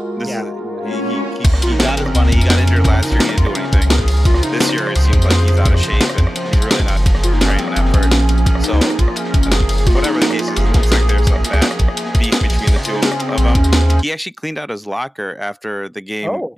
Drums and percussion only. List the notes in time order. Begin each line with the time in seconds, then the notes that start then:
1.44 kick, closed hi-hat, ride, tambourine, crash
1.54 cross-stick, snare
1.62 closed hi-hat, ride, tambourine
1.71 snare
1.79 snare, closed hi-hat, ride, tambourine
1.89 cross-stick, tambourine
1.97 closed hi-hat, ride
2.06 cross-stick
2.15 closed hi-hat, ride, tambourine
2.24 snare
2.32 kick, closed hi-hat, ride, tambourine
2.41 snare, tambourine
2.50 snare, closed hi-hat, ride, tambourine
2.58 ride
2.67 closed hi-hat, ride
2.76 tambourine
2.84 kick, closed hi-hat, ride, tambourine
2.94 cross-stick
3.03 snare, closed hi-hat, ride, tambourine
3.11 snare
3.19 snare, closed hi-hat, ride, tambourine
3.29 cross-stick, tambourine
3.37 kick, closed hi-hat, ride
3.47 cross-stick
3.55 closed hi-hat, ride, tambourine
3.64 snare
3.73 kick, closed hi-hat, ride, tambourine
3.82 tambourine
3.90 snare, closed hi-hat, ride, tambourine
3.99 kick, snare
4.08 closed hi-hat, open hi-hat
4.17 tambourine
4.25 kick, closed hi-hat, ride, tambourine
4.34 cross-stick, snare
4.43 closed hi-hat, ride, tambourine
4.51 snare
4.60 snare, closed hi-hat, ride, tambourine
4.69 cross-stick, tambourine
4.78 closed hi-hat, ride
4.87 cross-stick
4.96 closed hi-hat, ride, tambourine
5.04 snare
5.13 kick, closed hi-hat, ride, tambourine
5.22 snare, tambourine
5.30 snare, closed hi-hat, ride, tambourine
5.39 ride
5.48 closed hi-hat, ride
5.57 tambourine
5.65 kick, closed hi-hat, ride, tambourine
5.74 cross-stick
5.83 snare, closed hi-hat, ride, tambourine
5.92 snare
6.00 snare, closed hi-hat, ride, tambourine
6.10 cross-stick, tambourine
6.18 kick, closed hi-hat, ride
6.27 cross-stick
6.36 closed hi-hat, ride, tambourine
6.45 snare
6.53 kick, closed hi-hat, ride, tambourine
6.62 tambourine
6.71 snare, closed hi-hat, ride, tambourine
6.80 kick, snare
6.88 closed hi-hat, open hi-hat
6.97 tambourine
7.06 kick, closed hi-hat, ride, tambourine
7.15 cross-stick, snare
7.23 closed hi-hat, ride, tambourine
7.33 snare
7.41 snare, closed hi-hat, ride, tambourine
7.50 cross-stick, tambourine
7.59 closed hi-hat, ride
7.68 cross-stick
7.76 closed hi-hat, ride, tambourine
7.85 snare
7.94 kick, closed hi-hat, ride, tambourine
8.03 snare, tambourine
8.11 snare, closed hi-hat, ride, tambourine
8.20 ride
8.29 closed hi-hat, ride
8.38 tambourine
8.46 kick, closed hi-hat, ride, tambourine
8.55 cross-stick
8.63 snare, closed hi-hat, ride, tambourine
8.72 snare
8.81 snare, closed hi-hat, ride, tambourine
8.90 cross-stick, tambourine
8.99 kick, closed hi-hat, ride
9.08 cross-stick
9.16 closed hi-hat, ride, tambourine
9.24 snare
9.34 kick, closed hi-hat, ride, tambourine
9.43 tambourine
9.52 snare, closed hi-hat, ride, tambourine
9.60 kick, snare
9.69 closed hi-hat, open hi-hat
9.78 tambourine
9.87 kick, closed hi-hat, ride, tambourine
9.95 cross-stick, snare
10.04 closed hi-hat, ride, tambourine
10.13 snare
10.21 snare, closed hi-hat, ride, tambourine
10.31 cross-stick, tambourine
10.39 closed hi-hat, ride
10.48 cross-stick
10.56 closed hi-hat, ride, tambourine
10.65 snare
10.74 kick, snare, closed hi-hat, ride, tambourine
10.83 snare, tambourine
10.92 snare, closed hi-hat, ride, tambourine
11.01 ride
11.09 closed hi-hat, ride
11.18 tambourine
11.27 kick, closed hi-hat, ride, tambourine
11.36 cross-stick
11.44 snare, closed hi-hat, ride, tambourine
11.53 cross-stick, snare, tambourine
11.61 snare, closed hi-hat, ride, tambourine
11.71 cross-stick, tambourine
11.79 kick, closed hi-hat, ride
11.88 cross-stick
11.97 closed hi-hat, ride, tambourine
12.05 snare
12.15 kick, closed hi-hat, ride, tambourine
12.24 tambourine
12.32 snare, closed hi-hat, ride, tambourine
12.41 kick, snare
12.50 closed hi-hat, open hi-hat
12.59 tambourine
12.67 kick, closed hi-hat, crash, ride, tambourine
12.76 cross-stick, snare
12.85 closed hi-hat, ride, tambourine
12.93 snare
13.02 snare, closed hi-hat, ride, tambourine
13.12 cross-stick, tambourine
13.19 closed hi-hat, ride
13.29 cross-stick
13.38 closed hi-hat, ride, tambourine
13.47 snare
13.55 kick, closed hi-hat, ride, tambourine
13.64 snare, tambourine
13.72 snare, closed hi-hat, ride, tambourine
13.81 ride
13.90 closed hi-hat, ride
13.99 tambourine